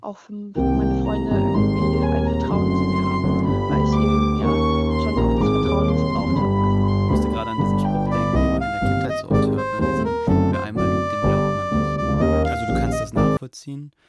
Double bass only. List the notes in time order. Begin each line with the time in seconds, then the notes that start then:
0.57 C2
1.30 G1
1.55 G#1
1.79 D#2
2.51 F#1
3.22 F#1
3.47 G1
3.70 D2
4.43 D#2
5.15 A#1
5.40 G#1
5.64 D#2
6.13 F1
6.37 G1
7.10 D2
7.59 G1
8.33 C2
8.82 G1
9.31 G#1
9.79 D#2
10.28 F#1
10.76 F#1
11.23 G1
11.72 D2
11.96 C#2
12.20 D#2
12.69 A#1
13.16 G#1